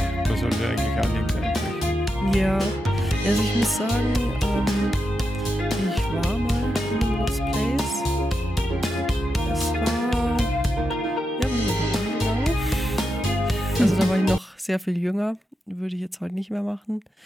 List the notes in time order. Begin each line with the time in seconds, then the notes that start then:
0.00 F2 C#3 G#3 C#4 F4
0.25 F2 C4 D#4, kick, closed hi-hat
0.51 G#3 D#4, snare, closed hi-hat
0.77 C#2 G#3 C#4 F4, closed hi-hat
1.02 D#2 D#3 F3 A#3 D#4 F4, kick, closed hi-hat
1.29 D#2, kick, closed hi-hat
1.42 C#4 F4
1.55 D#4 G4, snare, closed hi-hat
1.81 D#2 F4 G#4, closed hi-hat
2.07 C2 D#3 F3 A#3 F4 A#4, kick, closed hi-hat
2.33 C#2 G#4 C5, kick, closed hi-hat
2.60 snare
2.84 G1 F3 A#3 F4 G4 A#4, mid tom
2.98 floor tom
3.11 G#1 G#2 D#3 G#3 C4 D#4 G#4, kick, crash
3.36 G#1 G#4 C5, closed hi-hat
3.62 G#3 C4 D#4 G#4 A#4, snare, closed hi-hat
3.89 G#1, closed hi-hat
4.02 G#3 C4 D#4 G#4
4.15 C2 G#4 C5, kick, closed hi-hat
4.41 C2 G4 A#4, kick, snare, closed hi-hat
4.54 G#2 D#3 G#3 C4 D#4 G#4
4.67 D#4 G#4, snare, closed hi-hat
4.80 G#2 D#3 G#3 C4 D#4 G#4
4.93 G1 G#4 C5, kick, closed hi-hat
5.19 G#1 G#2 D#3 G#3 C4 D#4 G#4 C5, kick, closed hi-hat
5.45 G#1, closed hi-hat
5.59 F4 G#4
5.71 G#3 C4 D#4 G#4, snare, closed hi-hat
5.97 G#1 G4 A#4, kick, closed hi-hat
6.11 G#3 C4 D#4 G#4
6.23 F1 G#4 C5, kick, closed hi-hat
6.49 G1, kick, snare, closed hi-hat
6.62 G#2 D#3 G#3 C4 D#4 G#4
6.75 D#4 G#4, snare, closed hi-hat
6.89 G#2 D#3 G#3 C4 D#4 G#4
7.01 C2 F4 G#4, kick, closed hi-hat
7.27 C#2 C#3 G#3 C#4 F4 G#4, kick, closed hi-hat, tambourine
7.53 C#2 G#4 C5, closed hi-hat, tambourine
7.78 G#3 C#4 F4 G#4 A#4, snare, closed hi-hat, tambourine
8.05 C#2, closed hi-hat, tambourine
8.18 C#4 F4 G#4
8.31 F2 G#4 C5, kick, closed hi-hat, tambourine
8.57 F2 G4 A#4, kick, closed hi-hat, tambourine
8.70 C#3 G#3 C#4 F4 G#4
8.83 F4 G#4, snare, closed hi-hat, tambourine
8.95 C#3 G#3 C#4 F4 G#4
9.09 C#2 G#4 C5, kick, closed hi-hat, tambourine
9.35 D#2 D#3 F3 A#3 D#4 F4 A#4, kick, closed hi-hat, tambourine
9.60 D#2, closed hi-hat, tambourine
9.74 F4 G#4
9.86 F3 A#3 D#4 A#4, snare, closed hi-hat, tambourine
10.13 D#2 G4 A#4, kick, closed hi-hat, tambourine
10.26 A#3 D#4 A#4
10.39 C2 F4 C5, kick, closed hi-hat
10.64 C#2, kick, closed hi-hat, tambourine
10.77 D#3 F3 A#3 D#4 A#4
10.90 F4 A#4
11.03 D#3 F3 A#3 D#4 A#4
11.17 G4 A#4
11.42 G#1 G#2 D#3 G#3 C4 D#4 G#4, kick, crash, tambourine
11.68 G#1 G4 A#4, closed hi-hat, tambourine
11.81 G#3 C4 D#4 G#4
11.94 D#4 G#4, snare, closed hi-hat, tambourine
12.07 G#3 C4 D#4 G#4
12.20 G#1 G4 A#4, closed hi-hat, tambourine
12.46 C2 D#4 G#4, kick, closed hi-hat, tambourine
12.72 C2 G#3 C4 D#4 G#4 C5, kick, closed hi-hat
12.98 G#3 C4 D#4 G#4 A#4, snare, closed hi-hat, tambourine
13.23 G1 G#3 C4 D#4 F4 G#4, closed hi-hat, tambourine
13.50 G#1 G#2 D#3 G#3 C4 D#4 G#4, kick, closed hi-hat, tambourine
13.75 G#1 G4 A#4, closed hi-hat, tambourine
13.89 G#3 C4 D#4 G#4
14.01 D#4 G#4, snare, closed hi-hat, tambourine
14.15 G#3 C4 D#4 G#4
14.27 G#1 G4 A#4, closed hi-hat, tambourine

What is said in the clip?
man soll ja eigentlich auch nirgends einbrechen. Ja, ja, also ich muss sagen, ähm, ich war mal in einem Lost Place. Es war, ja, wir sind da reingegangen. Also da war ich noch sehr viel jünger, würde ich jetzt heute nicht mehr machen.